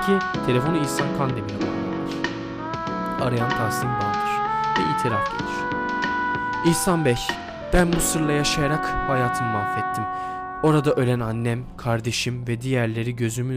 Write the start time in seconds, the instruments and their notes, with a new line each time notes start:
Already playing: upright bass C2, muted trumpet F#4
0.21 muted upright bass stroke, ride
0.33 upright bass C#2, grand piano E3 G#3 B3 C#4 G#4, muted trumpet E4, kick, ride
0.65 grand piano D#3 G#3 B3 C#4 G#4, kick
0.72 grand piano E3
0.84 ride
0.98 upright bass B1, cross-stick, hi-hat pedal, ride
1.29 upright bass G#1, kick
1.49 ride
1.59 upright bass F#1, grand piano E3 F#3 A#3 C#4 F#4, ride
1.93 cross-stick
2.11 ride
2.24 upright bass A#1, cross-stick, hi-hat pedal, ride
2.58 muted trumpet E4
2.74 kick, ride
2.86 upright bass B1, grand piano D3 F#3 A3 B3 F#4, kick, ride
3.17 grand piano D3 F#3 A3 B3 F#4, kick
3.37 muted trumpet F#4, ride
3.50 upright bass A1, cross-stick, hi-hat pedal, ride
3.82 upright bass C#2, muted trumpet G#4, kick
4.01 ride
4.14 upright bass D2, ride
4.45 muted trumpet A4, cross-stick
4.64 ride
4.76 upright bass F#1, cross-stick, hi-hat pedal, ride
5.10 muted trumpet C#5
5.26 muted trumpet B4, muted upright bass stroke, ride
5.38 upright bass G1, grand piano D3 G3 A3 B3 F4, kick, ride
5.71 grand piano D3 G3 A3 B3 F4, kick
5.89 ride
6.02 upright bass F1, cross-stick, hi-hat pedal, ride
6.35 upright bass A1, grand piano B5, kick
6.53 grand piano A5, ride
6.66 upright bass G1, grand piano G5, ride
6.98 grand piano G5
7.16 ride
7.29 upright bass F1, grand piano F5, cross-stick, hi-hat pedal, ride
7.48 grand piano E5, cross-stick
7.61 grand piano D5
7.78 muted upright bass stroke, kick, ride
7.87 grand piano E3 F#3
7.92 upright bass F#1, grand piano A#3 C#4, muted trumpet F#4, snare
7.98 grand piano F#4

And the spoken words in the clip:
ki telefonu İhsan Kandemir'e bağlarlar. Arayan Tahsin Baldır ve itiraf gelir. İhsan Bey, ben bu sırla yaşayarak hayatımı mahvettim. Orada ölen annem, kardeşim ve diğerleri gözümün